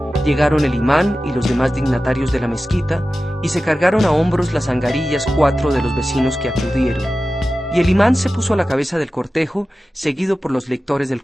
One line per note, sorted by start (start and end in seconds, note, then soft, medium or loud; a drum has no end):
0.00 0.11 D2 medium
0.00 0.11 A3 medium
0.00 0.11 C#4 medium
0.00 0.12 C#4 soft
0.00 0.11 G4 medium
0.00 0.12 F#5 medium
0.13 1.39 C#2 medium
0.13 5.24 C#4 medium
0.13 5.22 G4 medium
0.13 5.24 G4 medium
0.13 5.23 B4 medium
0.13 5.24 B4 medium
0.13 5.23 C#5 medium
0.13 5.24 F#5 medium
0.13 kick medium
0.13 closed hi-hat medium
0.58 closed hi-hat medium
1.01 closed hi-hat medium
1.42 2.67 B1 medium
1.42 snare medium
1.42 closed hi-hat medium
1.86 closed hi-hat medium
2.28 kick medium
2.28 closed hi-hat medium
2.71 3.95 G1 medium
2.71 kick medium
2.71 closed hi-hat medium
3.13 closed hi-hat medium
3.56 closed hi-hat medium
3.98 5.23 A1 medium
3.98 snare medium
3.98 closed hi-hat medium
4.42 closed hi-hat medium
4.85 snare soft
4.85 closed hi-hat soft
4.90 5.71 E5 medium
5.25 6.52 C#2 medium
5.25 8.72 C#4 medium
5.25 8.72 C#4 soft
5.25 8.72 G4 soft
5.25 8.72 G4 medium
5.25 8.72 A4 medium
5.25 8.72 F#5 medium
5.25 8.72 B5 soft
5.25 kick medium
5.25 closed hi-hat medium
5.71 closed hi-hat medium
5.76 6.15 A5 medium
6.13 closed hi-hat medium
6.19 6.57 E5 medium
6.55 7.80 B1 medium
6.55 snare medium
6.55 closed hi-hat medium
6.62 7.01 C5 medium
7.00 closed hi-hat soft
7.05 7.85 E5 medium
7.42 kick medium
7.42 closed hi-hat medium
7.84 8.72 F#2 medium
7.84 kick medium
7.84 closed hi-hat medium
8.27 closed hi-hat medium